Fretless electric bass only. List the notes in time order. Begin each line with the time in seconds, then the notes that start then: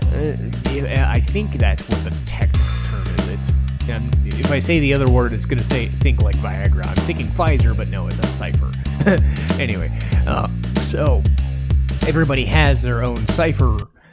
0.02 A#1
0.65 C2
1.28 C#2
1.91 D#2
2.23 A1
2.54 A#1
3.17 C2
3.80 C#2
4.44 F2
4.75 A1
5.07 A#1
5.70 C2
6.33 C#2
6.96 D#2
7.28 A1
7.60 A#1
8.22 C2
8.86 C#2
9.49 F2
9.80 A1
10.12 A#1
10.75 C#2
11.38 C2
12.01 A#1
12.33 A1
12.65 A#1
13.28 G1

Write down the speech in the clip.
Uh, I think that's what the technical term is. It's um, if I say the other word, it's gonna say think like Viagra. I'm thinking Pfizer, but no, it's a Psypher. anyway, uh, so everybody has their own Psypher